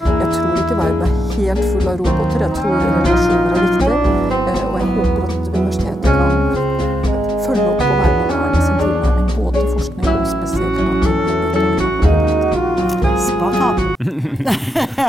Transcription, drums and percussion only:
0.05 kick, snare
0.30 snare
0.55 cross-stick, snare
0.80 kick, snare
1.05 kick, snare
1.30 cross-stick, snare
1.55 snare
1.80 kick, snare
2.04 kick, cross-stick, snare
2.29 snare
2.54 snare
2.79 kick, snare
3.04 kick, cross-stick, snare
3.29 snare
3.54 snare
3.79 kick, cross-stick, snare
4.04 kick, snare
4.30 snare
4.54 cross-stick, snare
4.79 kick, snare
5.04 kick, snare
5.29 cross-stick, snare
5.54 snare
5.79 kick, snare
6.04 kick, cross-stick, snare
6.29 snare
6.54 snare
6.79 kick, snare
7.03 kick, cross-stick, snare
7.29 snare
7.54 snare
7.79 kick, cross-stick, snare
8.04 kick, snare
8.29 snare
8.53 cross-stick, snare
8.79 kick, snare
9.04 kick, snare
9.28 cross-stick, snare
9.54 snare
9.78 kick, snare
10.03 kick, cross-stick, snare
10.27 snare
10.52 snare
10.77 kick, snare
11.02 kick, cross-stick, snare
11.27 snare
11.53 snare
11.77 kick, cross-stick, snare
12.02 kick, snare
12.27 snare
12.52 cross-stick, snare
12.77 kick, snare
13.02 kick, snare
13.27 cross-stick, snare
13.52 snare
13.77 kick, snare

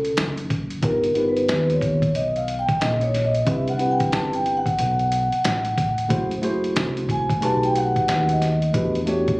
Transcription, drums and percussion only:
0.05 closed hi-hat
0.17 snare, closed hi-hat
0.37 closed hi-hat
0.50 kick, closed hi-hat
0.70 closed hi-hat
0.83 kick, closed hi-hat
1.04 closed hi-hat
1.15 closed hi-hat
1.37 closed hi-hat
1.49 snare, closed hi-hat
1.70 closed hi-hat
1.81 kick, closed hi-hat
2.02 kick, closed hi-hat
2.15 closed hi-hat
2.36 closed hi-hat
2.48 closed hi-hat
2.69 kick, closed hi-hat
2.81 snare, closed hi-hat
3.01 closed hi-hat
3.14 snare, closed hi-hat
3.35 closed hi-hat
3.47 kick, closed hi-hat
3.68 closed hi-hat
3.79 closed hi-hat
4.00 kick, closed hi-hat
4.12 snare, closed hi-hat
4.33 closed hi-hat
4.46 closed hi-hat
4.66 kick, closed hi-hat
4.79 closed hi-hat
4.99 closed hi-hat
5.12 closed hi-hat
5.32 closed hi-hat
5.44 snare, closed hi-hat
5.65 closed hi-hat
5.78 kick, closed hi-hat
5.98 closed hi-hat
6.10 kick, closed hi-hat
6.31 closed hi-hat
6.43 closed hi-hat
6.64 closed hi-hat
6.76 snare, closed hi-hat
6.97 closed hi-hat
7.09 kick, closed hi-hat
7.30 kick, closed hi-hat
7.42 closed hi-hat
7.63 closed hi-hat
7.76 closed hi-hat
7.96 kick, closed hi-hat
8.08 snare, closed hi-hat
8.29 closed hi-hat
8.42 snare, closed hi-hat
8.62 closed hi-hat
8.74 kick, closed hi-hat
8.95 closed hi-hat
9.07 closed hi-hat
9.28 kick, closed hi-hat

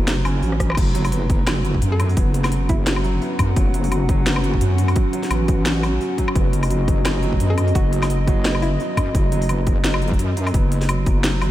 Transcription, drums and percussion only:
0.08 snare, closed hi-hat
0.25 open hi-hat, low woodblock
0.42 open hi-hat
0.52 cross-stick
0.60 kick, cross-stick, closed hi-hat
0.70 cross-stick, low woodblock
0.72 low woodblock
0.75 kick, closed hi-hat, crash, low woodblock
0.95 closed hi-hat
1.05 open hi-hat, low woodblock
1.12 closed hi-hat
1.30 kick, closed hi-hat
1.47 snare, closed hi-hat, low woodblock
1.65 closed hi-hat
1.74 kick
1.82 closed hi-hat
2.00 closed hi-hat, low woodblock
2.09 open hi-hat
2.17 kick, closed hi-hat
2.34 closed hi-hat
2.44 snare, open hi-hat, low woodblock
2.52 closed hi-hat
2.69 kick, closed hi-hat
2.87 snare, closed hi-hat
2.96 low woodblock
3.04 open hi-hat
3.22 open hi-hat
3.39 kick, closed hi-hat, low woodblock
3.56 kick, closed hi-hat
3.74 closed hi-hat
3.84 open hi-hat
3.92 closed hi-hat, low woodblock
4.09 kick, closed hi-hat
4.27 snare, closed hi-hat
4.36 low woodblock
4.44 closed hi-hat
4.54 kick
4.61 closed hi-hat
4.78 closed hi-hat
4.88 open hi-hat, low woodblock
4.96 kick, closed hi-hat
5.13 closed hi-hat
5.23 snare, open hi-hat
5.31 closed hi-hat, low woodblock
5.48 kick, closed hi-hat
5.66 snare, closed hi-hat
5.83 open hi-hat, low woodblock
6.01 open hi-hat
6.18 kick, closed hi-hat
6.28 low woodblock
6.36 kick, closed hi-hat
6.53 closed hi-hat
6.63 open hi-hat, low woodblock
6.71 closed hi-hat
6.88 kick, closed hi-hat
7.05 snare, closed hi-hat, low woodblock
7.23 closed hi-hat
7.33 kick
7.40 closed hi-hat
7.58 closed hi-hat, low woodblock
7.68 open hi-hat
7.75 kick, closed hi-hat
7.93 closed hi-hat
8.02 snare, open hi-hat, low woodblock
8.10 closed hi-hat
8.27 kick, closed hi-hat
8.45 snare, closed hi-hat
8.55 low woodblock
8.62 open hi-hat
8.80 open hi-hat
8.97 kick, closed hi-hat, low woodblock
9.15 kick, closed hi-hat
9.32 closed hi-hat
9.42 open hi-hat
9.49 closed hi-hat, low woodblock
9.67 kick, closed hi-hat
9.84 snare, closed hi-hat
9.94 low woodblock
10.02 closed hi-hat
10.08 kick, closed hi-hat
10.14 closed hi-hat
10.19 closed hi-hat
10.37 closed hi-hat
10.47 open hi-hat, low woodblock
10.54 kick, closed hi-hat
10.72 closed hi-hat
10.81 snare, open hi-hat
10.89 closed hi-hat, low woodblock
11.06 kick, closed hi-hat
11.24 snare, closed hi-hat
11.42 open hi-hat, low woodblock

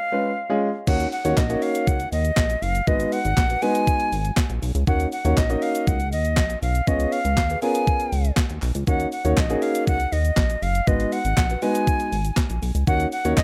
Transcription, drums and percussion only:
0.87 kick, crash, shaker
1.00 closed hi-hat, shaker
1.12 open hi-hat, shaker
1.25 closed hi-hat, shaker
1.37 kick, snare, clap, shaker
1.50 closed hi-hat, shaker
1.62 open hi-hat, shaker
1.75 closed hi-hat, shaker
1.87 kick, shaker
2.00 closed hi-hat, shaker
2.12 open hi-hat, shaker
2.25 closed hi-hat, shaker
2.36 kick, snare, clap, shaker
2.50 closed hi-hat, shaker
2.63 open hi-hat, shaker
2.75 closed hi-hat, shaker
2.87 kick, shaker
3.00 closed hi-hat, shaker
3.12 open hi-hat, shaker
3.25 closed hi-hat, shaker
3.37 kick, snare, clap, shaker
3.50 closed hi-hat, shaker
3.62 open hi-hat, shaker
3.75 closed hi-hat, shaker
3.87 kick, shaker
4.00 closed hi-hat, shaker
4.12 open hi-hat, shaker
4.25 closed hi-hat, shaker
4.36 kick, snare, clap, shaker
4.50 closed hi-hat, shaker
4.63 open hi-hat, shaker
4.75 closed hi-hat, shaker
4.87 kick, shaker
5.00 closed hi-hat, shaker
5.12 open hi-hat, shaker
5.25 closed hi-hat, shaker
5.37 kick, snare, clap, shaker
5.50 closed hi-hat, shaker
5.62 open hi-hat, shaker
5.75 closed hi-hat, shaker
5.87 kick, shaker
6.00 closed hi-hat, shaker
6.13 open hi-hat, shaker
6.25 closed hi-hat, shaker
6.36 kick, snare, clap, shaker
6.50 closed hi-hat, shaker
6.63 open hi-hat, shaker
6.75 closed hi-hat, shaker
6.87 kick, shaker
7.00 closed hi-hat, shaker
7.12 open hi-hat, shaker
7.25 closed hi-hat, shaker
7.37 kick, snare, clap, shaker
7.50 closed hi-hat, shaker
7.62 open hi-hat, shaker
7.75 closed hi-hat, shaker
7.87 kick, shaker
8.00 closed hi-hat, shaker
8.12 open hi-hat, shaker
8.25 closed hi-hat, shaker
8.36 kick, snare, clap, shaker
8.50 closed hi-hat, shaker
8.62 clap, open hi-hat, shaker
8.75 closed hi-hat, shaker
8.87 kick, shaker
9.00 closed hi-hat, shaker
9.12 open hi-hat, shaker
9.25 closed hi-hat, shaker
9.37 kick, snare, clap, shaker
9.50 closed hi-hat, shaker
9.62 open hi-hat, shaker
9.75 closed hi-hat, shaker
9.87 kick, shaker
10.00 closed hi-hat, shaker
10.13 open hi-hat, shaker
10.25 closed hi-hat, shaker
10.36 kick, snare, clap, shaker
10.50 closed hi-hat, shaker
10.63 open hi-hat, shaker
10.75 closed hi-hat, shaker
10.87 kick, shaker
11.00 closed hi-hat, shaker
11.12 open hi-hat, shaker
11.25 closed hi-hat, shaker
11.37 kick, snare, clap, shaker
11.50 closed hi-hat, shaker
11.62 open hi-hat, shaker
11.75 closed hi-hat, shaker
11.87 kick, shaker
12.00 closed hi-hat, shaker
12.12 open hi-hat, shaker
12.25 closed hi-hat, shaker
12.36 kick, snare, clap, shaker
12.50 closed hi-hat, shaker
12.63 open hi-hat, shaker
12.75 closed hi-hat, shaker
12.87 kick, shaker
13.00 closed hi-hat, shaker
13.12 open hi-hat, shaker
13.25 closed hi-hat, shaker
13.37 kick, snare, clap, shaker

